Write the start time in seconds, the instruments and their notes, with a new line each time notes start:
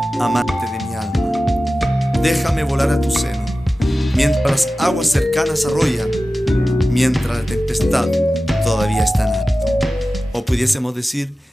Already playing: upright bass A1, vibraphone A5
0.00 closed hi-hat, shaker
0.13 tine electric piano C#4 F4 G4 C5, closed hi-hat, shaker
0.34 closed hi-hat, high conga, shaker
0.44 upright bass F2, vibraphone A5, closed hi-hat, high conga, low conga, shaker
0.49 vibraphone G5, cross-stick
0.67 closed hi-hat, shaker
0.80 closed hi-hat, low conga, shaker
1.01 closed hi-hat, shaker
1.13 upright bass D2, tine electric piano C4 D4 F4 A4, kick, closed hi-hat, shaker
1.17 vibraphone F5
1.34 cross-stick, closed hi-hat, shaker
1.47 kick, closed hi-hat, high conga, shaker
1.67 closed hi-hat, high conga, shaker
1.81 upright bass C2, cross-stick, closed hi-hat, shaker
2.01 closed hi-hat, shaker
2.14 tine electric piano B3 D#4 F4 A#4, kick, closed hi-hat, low conga, shaker
2.33 closed hi-hat, high conga, shaker
2.48 upright bass C#2, kick, closed hi-hat, shaker
2.67 closed hi-hat, shaker
2.80 tine electric piano B3 D#4 F4 A#4, closed hi-hat, shaker
3.01 closed hi-hat, high conga, shaker
3.14 upright bass B1, cross-stick, closed hi-hat, high conga, low conga, shaker
3.34 closed hi-hat, shaker
3.47 closed hi-hat, low conga, shaker
3.67 muted upright bass stroke, kick, closed hi-hat, shaker
3.80 upright bass C2, tine electric piano A#3 D4 D#4 G4, kick, closed hi-hat, crash, shaker
4.01 closed hi-hat, shaker
4.14 vibraphone D#5, kick, closed hi-hat, shaker
4.33 vibraphone C5, closed hi-hat, high conga, shaker
4.47 upright bass A#1, snare, closed hi-hat, shaker
4.68 closed hi-hat, shaker
4.80 tine electric piano A#3 D4 D#4 G4, vibraphone D5, closed hi-hat, low conga, shaker
5.00 closed hi-hat, shaker
5.14 upright bass G1, vibraphone A#4, kick, closed hi-hat, shaker
5.34 closed hi-hat, shaker
5.46 vibraphone A4, closed hi-hat, shaker
5.67 closed hi-hat, high conga, shaker
5.81 upright bass A#1, snare, closed hi-hat, high conga, shaker
6.00 closed hi-hat, shaker
6.13 vibraphone G4, closed hi-hat, low conga, shaker
6.34 closed hi-hat, shaker
6.46 upright bass B1, tine electric piano A3 C#4 D4 E4, vibraphone F#4, kick, closed hi-hat, shaker
6.56 tine electric piano F#4
6.67 closed hi-hat, shaker
6.81 kick, closed hi-hat, shaker
7.00 closed hi-hat, high conga, shaker
7.14 upright bass F#1, snare, closed hi-hat, shaker
7.34 closed hi-hat, shaker
7.48 vibraphone A4, closed hi-hat, low conga, shaker
7.67 closed hi-hat, shaker
7.80 upright bass E2, tine electric piano G#3 C#4 D4 F#4, kick, closed hi-hat, shaker
7.84 vibraphone B4
8.00 closed hi-hat, shaker
8.06 vibraphone C#5
8.13 closed hi-hat, shaker
8.28 vibraphone D5
8.34 closed hi-hat, high conga, shaker
8.47 upright bass G#1, vibraphone E5, snare, closed hi-hat, high conga, shaker
8.67 closed hi-hat, shaker
8.72 vibraphone G#5
8.80 closed hi-hat, low conga, shaker
8.94 vibraphone F#5
9.00 kick, closed hi-hat, shaker
9.13 upright bass A1, vibraphone E5, kick, closed hi-hat, shaker
9.34 closed hi-hat, shaker
9.40 vibraphone D#5
9.47 kick, closed hi-hat, shaker
9.61 vibraphone C#5
9.67 closed hi-hat, high conga, shaker
9.81 upright bass F#1, vibraphone B4, snare, closed hi-hat, shaker
10.01 closed hi-hat, shaker
10.14 closed hi-hat, low conga, shaker
10.33 muted upright bass stroke, closed hi-hat, shaker
10.47 upright bass G#1, kick, closed hi-hat, shaker
10.66 closed hi-hat, shaker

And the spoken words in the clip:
amante de mi alma, déjame volar a tu seno, mientras las aguas cercanas arrollan, mientras la tempestad todavía está en alto. O pudiésemos decir,